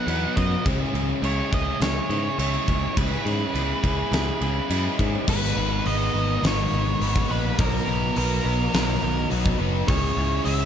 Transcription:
Already playing: lead electric guitar F#5
0.06 picked electric bass E2, overdriven electric guitar F#3 B3 D#4 B4, crash
0.37 picked electric bass F#2, lead electric guitar D#5, kick, crash
0.65 picked electric bass C#2, overdriven electric guitar C#3 G#3 C#4 E4 G#4, kick, crash
0.93 picked electric bass C#2, overdriven electric guitar C#4 E4 G#4, crash
1.22 picked electric bass C#2, overdriven electric guitar G#3 C#4 E4 G#4, lead electric guitar C#5, crash
1.51 picked electric bass C#2, overdriven electric guitar C#4 E4 G#4, lead electric guitar D#5, kick, crash
1.80 picked electric bass C#2, lead electric guitar C#5, snare, crash
2.09 picked electric bass G#2, overdriven electric guitar C#4 E4 G#4, crash
2.38 picked electric bass C#2, overdriven electric guitar G#3 C#4 E4 G#4, lead electric guitar C#5, crash
2.68 picked electric bass C#2, kick, crash
2.96 picked electric bass C#2, overdriven electric guitar C#3 G#3 C#4 E4 G#4, lead electric guitar B4, kick, crash
3.25 picked electric bass G#2, overdriven electric guitar C#4 E4 G#4, crash
3.54 picked electric bass C#2, overdriven electric guitar G#3 C#4 E4 G#4, crash
3.82 picked electric bass C#2, overdriven electric guitar C#4 E4 G#4, kick, crash
4.12 picked electric bass C#2, snare, crash
4.41 picked electric bass C#2, overdriven electric guitar C#4 E4 G#4, crash
4.69 picked electric bass F#2, overdriven electric guitar G#3 C#4 E4 G#4, crash
4.99 picked electric bass G#2, kick, crash
5.27 picked electric bass G#1, overdriven electric guitar G#2 D#3 G#3 B3 D#4 B4, lead electric guitar B4, kick, crash
5.57 picked electric bass G#1, overdriven electric guitar G#3 B3 D#4 B4
5.85 picked electric bass G#1, overdriven electric guitar G#3 B3 D#4 B4, lead electric guitar D#5, open hi-hat
6.14 picked electric bass G#1, overdriven electric guitar G#3 B3 D#4 B4
6.42 picked electric bass G#1, overdriven electric guitar G#2 D#3 G#3 B3 D#4 B4, snare, open hi-hat
6.47 lead electric guitar C#5
6.71 picked electric bass G#1, overdriven electric guitar G#3 B3 D#4 B4
7.00 picked electric bass G#1, overdriven electric guitar G#3 B3 D#4 B4, open hi-hat
7.16 kick
7.29 picked electric bass A#1, overdriven electric guitar G#3 B3 D#4 B4, lead electric guitar B4
7.57 picked electric bass B1, overdriven electric guitar B2 D#3 F#3 B3 D#4 B4, lead electric guitar A#4, kick, open hi-hat
7.86 picked electric bass B1, overdriven electric guitar F#3 B3 D#4 B4
8.14 picked electric bass B1, overdriven electric guitar F#3 B3 D#4 B4, lead electric guitar A#4, open hi-hat
8.43 picked electric bass B1, overdriven electric guitar F#3 B3 D#4 B4
8.73 picked electric bass B1, overdriven electric guitar B2 D#3 F#3 B3 D#4 B4, snare, open hi-hat
9.01 picked electric bass B1, overdriven electric guitar F#3 B3 D#4 B4
9.29 picked electric bass B1, overdriven electric guitar F#3 B3 D#4 B4, open hi-hat
9.46 kick
9.58 picked electric bass F#1, overdriven electric guitar F#3 B3 D#4 B4
9.87 picked electric bass C#2, overdriven electric guitar C#3 G#3 C#4 E4 G#4, lead electric guitar C#5, kick, open hi-hat
10.15 picked electric bass C#2, overdriven electric guitar C#4 E4 G#4
10.44 picked electric bass C#2, overdriven electric guitar G#3 C#4 E4 G#4, lead electric guitar E5, open hi-hat

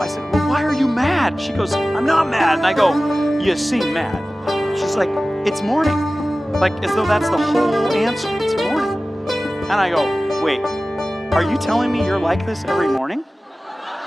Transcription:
Already playing: tanpura D2 G2 D3, sitar G4
0.00 sitar D5, tabla na
0.33 tanpura D3, sitar D4, tabla na, tabla ge
0.68 sitar D5, tabla te
0.95 tanpura D2
1.03 tabla na, tabla ge
1.38 sitar D5, tabla te
1.55 tanpura G2, tabla ge
1.71 sitar G4, tabla na
2.06 sitar D5, tabla na
2.17 tanpura D3
2.40 sitar E4, tabla te
2.76 sitar C4, tabla te
2.80 tanpura D3
2.95 sitar D4
3.10 sitar D5, tabla na
3.39 tanpura D2
3.44 sitar D5, tabla ke
3.62 tabla te
3.79 sitar B4, tabla te
3.96 tanpura G2, tabla te
4.14 tabla ke
4.30 tabla te
4.47 sitar G4, tabla na
4.62 tanpura D3
4.82 tabla na
5.17 tabla na
5.24 tanpura D3
5.51 sitar D5, tabla na
5.84 tanpura D2, sitar D4, tabla na, tabla ge
6.20 tabla te
6.39 sitar C#4
6.46 tanpura G2
6.52 sitar C4 D5, tabla na, tabla ge
6.87 sitar G4, tabla te
7.04 tanpura D3, sitar F4, tabla ge
7.21 sitar E4, tabla na
7.37 sitar D4
7.54 sitar F4, tabla na
7.66 tanpura D3
7.72 sitar G4
7.85 sitar B4
7.90 sitar A4, tabla te
8.06 sitar B4
8.23 sitar G4, tabla te
8.29 tanpura D2
8.40 sitar A4
8.58 sitar B4, tabla na
8.76 sitar G4
8.89 tanpura G2
8.94 tabla te
9.27 sitar B4 D5, tabla te
9.45 tanpura D3, tabla te
9.62 sitar D5, tabla ke
9.80 tabla te
9.96 sitar G4, tabla na
10.11 tanpura D3
10.30 sitar D5, tabla na
10.64 sitar D5, tabla na
10.69 tanpura D2
10.98 sitar D5, tabla na
11.30 tanpura G2, sitar D4, tabla na, tabla ge
11.65 sitar D5, tabla te
11.93 tanpura D3
11.99 sitar D5, tabla na, tabla ge
12.34 tabla ge
12.54 tanpura D3
12.68 sitar G4, tabla na

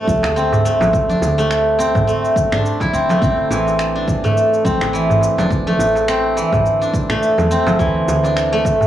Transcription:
Already playing: guzheng A3 C4 D4, singing bowl G4
0.07 fm bass C2, kick, low conga, shaker
0.23 fm bass D2, finger snap, darbuka tek, shaker
0.36 guzheng C4, shaker
0.52 darbuka dum, shaker
0.65 guzheng A3, darbuka ka, shaker
0.81 fm bass A1, darbuka tek, low conga, shaker
0.93 kick, shaker
1.09 guzheng D4, low conga, shaker
1.22 fm bass D2, darbuka tek, shaker
1.38 guzheng A3, darbuka ka, shaker
1.51 finger snap, shaker
1.78 guzheng C4, darbuka ka, shaker
1.95 kick, darbuka dum, shaker
2.07 guzheng A3, shaker
2.25 shaker
2.36 kick, shaker
2.52 fm bass A1, guzheng D4, finger snap, darbuka ka, darbuka dum, shaker
2.66 shaker
2.80 guzheng E4, kick, darbuka ka, darbuka tek, low conga, shaker
2.93 fm bass D1, guzheng C4, shaker
3.10 guzheng A3, darbuka tek, low conga, shaker
3.22 fm bass A1, guzheng C4, kick, shaker
3.50 fm bass A1, guzheng E3, darbuka tek, shaker
3.67 darbuka ka, shaker
3.79 finger snap, shaker
3.96 guzheng D4
4.08 kick, darbuka ka, shaker
4.24 guzheng A3, darbuka dum, shaker
4.37 shaker
4.54 shaker
4.65 fm bass G1, guzheng C4, kick, low conga, shaker
4.81 fm bass A1, finger snap, darbuka tek, shaker
4.93 guzheng E3, shaker
5.10 darbuka dum, shaker
5.21 darbuka ka, shaker
5.38 fm bass E1, guzheng D4, darbuka tek, low conga, shaker
5.51 kick, shaker
5.67 guzheng A3, low conga
5.79 fm bass A1, darbuka tek, shaker
5.95 darbuka ka, shaker
6.08 guzheng C4, finger snap, shaker
6.36 guzheng E3, darbuka ka, shaker
6.52 kick, darbuka dum, shaker
6.66 shaker
6.81 guzheng D4, shaker
6.94 kick, shaker
7.10 fm bass A1, guzheng A3, finger snap, darbuka ka, shaker
7.23 shaker
7.38 fm bass E2, darbuka ka, darbuka tek, low conga, shaker
7.51 guzheng C4, shaker
7.67 fm bass G1, darbuka tek, low conga, shaker
7.79 fm bass D2, guzheng E3, kick, shaker
8.08 fm bass D2, darbuka tek, shaker
8.24 guzheng D4, darbuka ka, shaker
8.37 finger snap, shaker
8.53 guzheng A3
8.65 kick, darbuka ka, shaker
8.81 darbuka dum, shaker

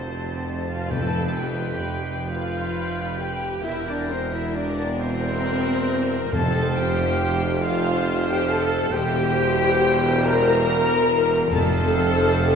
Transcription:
Already playing: double bass section F1, tuba F1, cello section F2, french horn section C4, viola section C4, violin section C5, flute C5, clarinet C5, oboe A5
0.66 french horn section F4, viola section F4, violin section F5, flute F5
0.90 timpani F2, viola section A4, french horn section A4, violin section B4 A5, clarinet B4, oboe G5, flute A5
1.36 viola section G4, french horn section G4, flute G5, violin section G5
2.21 viola section G4
2.27 viola section F4, french horn section F4, clarinet B4, violin section B4 F5, flute F5, oboe G5
3.18 viola section G4, french horn section G4, flute G5, violin section G5
3.62 double bass section E1, tuba E1, cello section E2, french horn section E4, viola section E4, clarinet A#4, violin section A#4 E5, flute E5, oboe G5
3.86 viola section D4, french horn section D4, flute D5, violin section D5
4.09 viola section C4, french horn section C4, violin section C5, flute C5
4.32 viola section E4, french horn section E4, flute E5, violin section E5
4.54 viola section D4, french horn section D4, violin section D5, flute D5
4.98 viola section C4, french horn section C4, violin section A#4 C5, clarinet A#4, flute C5, oboe G5
6.27 viola section A#4, violin section C5
6.31 double bass section F1, tuba F1, cello section F2, timpani F2, french horn section A4, viola section A4, clarinet C5, oboe F5, violin section A5, flute A5
6.76 viola section G4, french horn section G4, violin section G5, flute G5
7.60 french horn section F4, viola section F4, clarinet C5, violin section C5 F5, oboe F5
7.65 flute F5
8.28 french horn section G4, viola section G4, violin section G5, flute G5
8.46 french horn section A4, flute A5
8.50 viola section A4, violin section A5
8.92 tuba E1, double bass section E1, cello section E2, french horn section G4, viola section G4, violin section C5, clarinet C5, oboe G5, flute G5
8.96 violin section G5
10.21 french horn section A#4, viola section A#4, flute A#5, violin section A#5
11.51 tuba F1, double bass section F1, cello section F2, timpani F2, viola section A4, french horn section A4, clarinet C5, violin section C5 A5, oboe F5, flute A5

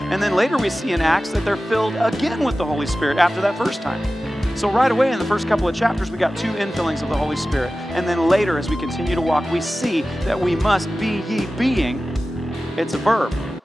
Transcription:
Already playing: overdriven electric guitar D3 A3 D4, tonewheel organ F4 F#4 C5 D5, electric slide guitar C6
0.01 picked electric bass D2
0.18 overdriven electric guitar D3 A3 D4, electric slide guitar E5, open hi-hat
0.39 electric slide guitar A5
0.57 picked electric bass C2, overdriven electric guitar D3 A3 D4, electric slide guitar E5, snare, open hi-hat
0.77 electric slide guitar C5
0.97 picked electric bass D2, electric slide guitar D5, kick, open hi-hat
1.15 electric slide guitar A4
1.35 picked electric bass A1, overdriven electric guitar A2 E3 A3, tonewheel organ C#4 G4 A4 C5, electric slide guitar E4, kick, open hi-hat
1.55 electric slide guitar G4
1.74 picked electric bass A2, electric slide guitar E4, open hi-hat
2.12 picked electric bass E2, electric slide guitar E4, snare, open hi-hat
2.51 kick, open hi-hat
2.71 picked electric bass A1
2.89 electric slide guitar C6, kick, open hi-hat
3.10 picked electric bass A2
3.25 overdriven electric guitar A2 E3 A3, electric slide guitar E5, open hi-hat
3.49 electric slide guitar A5
3.65 overdriven electric guitar A2 E3 A3, electric slide guitar E5, snare, open hi-hat
3.86 picked electric bass A1, electric slide guitar C5
4.04 electric slide guitar C5, kick, open hi-hat
4.23 picked electric bass C#2, electric slide guitar A4
4.41 picked electric bass C#2, overdriven electric guitar A2 E3, tonewheel organ C4 C#4 G4 A4, kick, open hi-hat
4.45 overdriven electric guitar A3, electric slide guitar E4
4.64 electric slide guitar G4
4.82 picked electric bass A2, electric slide guitar E4, open hi-hat
5.20 picked electric bass E2, electric slide guitar E4, snare, open hi-hat
5.58 kick, open hi-hat
5.78 picked electric bass A1
5.98 kick, open hi-hat
6.17 picked electric bass A1
6.35 overdriven electric guitar A2 E3 A3, electric slide guitar C5, open hi-hat
6.73 picked electric bass G1, overdriven electric guitar A2 E3 A3, electric slide guitar E5, snare, open hi-hat
6.92 picked electric bass G1
7.13 picked electric bass F#1, electric slide guitar G5, kick, open hi-hat
7.32 picked electric bass E1, electric slide guitar C6
7.51 picked electric bass E1, overdriven electric guitar E2 B2 E3, tonewheel organ E4 G4 G#4 D5, electric slide guitar G5, kick, open hi-hat
7.89 picked electric bass E2, electric slide guitar E5, open hi-hat
8.29 picked electric bass B1, snare, open hi-hat
8.68 electric slide guitar C6, kick, open hi-hat
8.88 picked electric bass E1, electric slide guitar G5
9.07 electric slide guitar E5, kick, open hi-hat
9.27 picked electric bass E2, electric slide guitar G5
9.44 overdriven electric guitar E2 B2 E3, electric slide guitar E5, open hi-hat
9.66 electric slide guitar D5
9.82 overdriven electric guitar E2 B2 E3, electric slide guitar C5, snare, open hi-hat
10.04 picked electric bass E1, electric slide guitar D5
10.21 electric slide guitar C5, kick, open hi-hat
10.42 picked electric bass G#1, electric slide guitar G4
10.60 picked electric bass G#1, overdriven electric guitar E2 B2 E3, tonewheel organ D#4 F4 G#4, electric slide guitar E4, kick, open hi-hat
10.64 tonewheel organ A4
10.88 tonewheel organ D4 E4 G4 G#4
11.00 picked electric bass E2, open hi-hat
11.38 picked electric bass B1, snare, open hi-hat
11.77 kick, open hi-hat
11.97 picked electric bass E1
12.16 kick, open hi-hat
12.36 picked electric bass E1
12.53 overdriven electric guitar E2 B2 E3, open hi-hat
12.92 picked electric bass D2, overdriven electric guitar E2 B2 E3, snare, open hi-hat
13.31 picked electric bass C#2, kick, open hi-hat

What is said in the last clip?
And then later we see in Acts that they're filled again with the Holy Spirit after that first time. So, right away in the first couple of chapters, we got two infillings of the Holy Spirit. And then later, as we continue to walk, we see that we must be ye being. It's a verb.